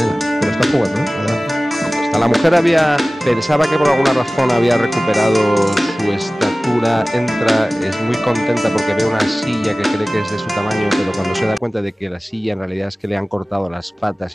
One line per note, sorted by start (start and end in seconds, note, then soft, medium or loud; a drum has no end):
0.00 0.63 D3 loud
0.00 0.18 A4 loud
0.00 3.17 A4 medium
0.00 3.17 D5 medium
0.00 3.17 E5 medium
0.00 3.17 D6 medium
0.10 0.41 D2 loud
0.21 0.39 D4 medium
0.21 closed hi-hat medium
0.42 0.76 D2 loud
0.42 1.49 A3 medium
0.42 0.60 E4 medium
0.42 closed hi-hat medium
0.64 1.06 D3 medium
0.64 0.94 D4 medium
0.64 snare loud
0.64 closed hi-hat medium
0.74 0.85 D3 loud
0.85 1.19 D2 loud
0.85 1.93 D4 medium
0.85 closed hi-hat medium
0.96 1.05 D4 medium
0.96 closed hi-hat soft
1.07 1.47 D3 medium
1.07 1.25 E4 medium
1.07 closed hi-hat medium
1.17 1.28 C2 loud
1.28 1.72 D2 loud
1.28 1.46 E4 medium
1.28 2.35 D5 medium
1.28 closed hi-hat medium
1.48 2.34 D3 loud
1.48 1.67 D4 medium
1.48 closed hi-hat medium
1.71 1.81 A2 loud
1.71 1.89 E4 medium
1.71 open hi-hat medium
1.82 2.12 D2 loud
1.92 2.33 D4 medium
1.92 closed hi-hat medium
2.14 2.55 D2 loud
2.14 3.21 A3 medium
2.14 closed hi-hat medium
2.35 2.75 D3 medium
2.35 2.53 D4 medium
2.35 snare loud
2.35 closed hi-hat medium
2.57 2.77 F2 loud
2.57 3.21 D4 medium
2.57 2.97 E4 medium
2.57 closed hi-hat medium
2.67 closed hi-hat soft
2.77 3.19 D2 loud
2.77 3.20 D3 medium
2.77 closed hi-hat medium
2.99 3.17 A4 medium
2.99 3.21 D5 medium
2.99 snare loud
2.99 closed hi-hat medium
3.21 3.52 F1 loud
3.21 4.05 F2 loud
3.21 6.60 G4 medium
3.21 6.60 C5 medium
3.21 3.61 C5 loud
3.21 6.60 F5 medium
3.21 6.60 C6 medium
3.21 closed hi-hat medium
3.42 closed hi-hat medium
3.53 3.76 F1 loud
3.64 3.82 F4 medium
3.64 closed hi-hat medium
3.75 3.85 F2 loud
3.85 4.26 C2 loud
3.85 4.92 F3 medium
3.85 4.03 G4 medium
3.85 closed hi-hat medium
4.07 4.48 F2 loud
4.07 4.37 F4 medium
4.07 snare loud
4.07 closed hi-hat medium
4.27 4.62 F1 loud
4.27 5.35 G3 medium
4.27 closed hi-hat medium
4.39 4.48 F4 medium
4.39 closed hi-hat soft
4.49 4.91 F2 medium
4.49 4.67 G4 medium
4.49 closed hi-hat medium
4.60 4.70 F2 loud
4.71 5.22 F1 loud
4.71 5.78 C4 medium
4.71 4.89 G4 medium
4.71 closed hi-hat medium
4.92 5.77 F2 loud
4.92 5.10 F4 medium
4.92 closed hi-hat medium
5.14 5.32 G4 medium
5.14 open hi-hat medium
5.25 5.55 F1 loud
5.35 5.76 F4 medium
5.35 closed hi-hat medium
5.57 5.80 F1 loud
5.57 6.64 F3 medium
5.57 closed hi-hat medium
5.62 closed hi-hat medium
5.67 closed hi-hat medium
5.73 closed hi-hat medium
5.78 6.20 F2 medium
5.78 5.90 F2 loud
5.78 5.96 F4 medium
5.78 snare loud
5.78 closed hi-hat medium
5.89 5.99 F1 loud
5.89 cross-stick loud
5.99 6.20 F1 loud
5.99 6.64 G3 medium
5.99 6.40 G4 medium
5.99 closed hi-hat medium
6.21 6.62 F1 loud
6.21 6.64 F2 medium
6.21 closed hi-hat medium
6.42 6.64 C4 medium
6.42 6.60 A#4 medium
6.42 snare loud
6.42 closed hi-hat medium
6.64 6.95 D2 loud
6.64 7.48 D3 loud
6.64 10.03 A4 medium
6.64 7.04 A4 loud
6.64 10.03 D5 medium
6.64 10.03 E5 medium
6.64 10.03 D6 medium
6.64 closed hi-hat medium
6.85 closed hi-hat medium
6.96 7.27 D2 loud
7.07 7.24 D4 medium
7.07 closed hi-hat medium
7.27 7.62 D2 loud
7.27 8.35 A3 medium
7.27 7.46 E4 medium
7.27 closed hi-hat medium
7.50 7.91 D3 medium
7.50 7.80 D4 medium
7.50 snare loud
7.50 closed hi-hat medium
7.60 7.70 D3 loud
7.71 8.05 D2 loud
7.71 8.78 D4 medium
7.71 closed hi-hat medium
7.82 7.91 D4 medium
7.82 closed hi-hat soft
7.92 8.32 D3 medium
7.92 8.10 E4 medium
7.92 closed hi-hat medium
8.03 8.13 C2 loud
8.14 8.58 D2 loud
8.14 8.32 E4 medium
8.14 9.21 D5 medium
8.14 closed hi-hat medium
8.34 9.20 D3 loud
8.34 8.53 D4 medium
8.34 closed hi-hat medium
8.57 8.67 A2 loud
8.57 8.75 E4 medium
8.57 open hi-hat medium
8.67 8.98 D2 loud
8.78 9.18 D4 medium
8.78 closed hi-hat medium
8.99 9.41 D2 loud
8.99 10.07 A3 medium
8.99 closed hi-hat medium
9.21 9.61 D3 medium
9.21 9.39 D4 medium
9.21 snare loud
9.21 closed hi-hat medium
9.42 9.63 F2 loud
9.42 10.07 D4 medium
9.42 9.83 E4 medium
9.42 closed hi-hat medium
9.53 closed hi-hat soft
9.63 10.05 D2 loud
9.63 10.06 D3 medium
9.63 closed hi-hat medium
9.85 10.03 A4 medium
9.85 10.06 D5 medium
9.85 snare loud
9.85 closed hi-hat medium
10.06 10.38 F1 loud
10.06 10.91 F2 loud
10.06 11.58 G4 medium
10.06 10.47 C5 loud
10.06 11.58 C5 medium
10.06 11.58 F5 medium
10.06 11.58 C6 loud
10.06 closed hi-hat medium
10.28 closed hi-hat medium
10.39 10.62 F1 loud
10.49 10.67 F4 medium
10.49 closed hi-hat medium
10.60 10.70 F2 loud
10.71 11.12 C2 loud
10.71 11.58 F3 medium
10.71 10.89 G4 medium
10.71 closed hi-hat medium
10.92 11.33 F2 medium
10.92 11.23 F4 medium
10.92 snare loud
10.92 closed hi-hat medium
11.13 11.47 F1 loud
11.13 11.58 G3 medium
11.13 closed hi-hat medium
11.25 11.33 F4 medium
11.25 closed hi-hat soft
11.35 11.58 F2 medium
11.35 11.53 G4 medium
11.35 closed hi-hat medium
11.46 11.56 F2 loud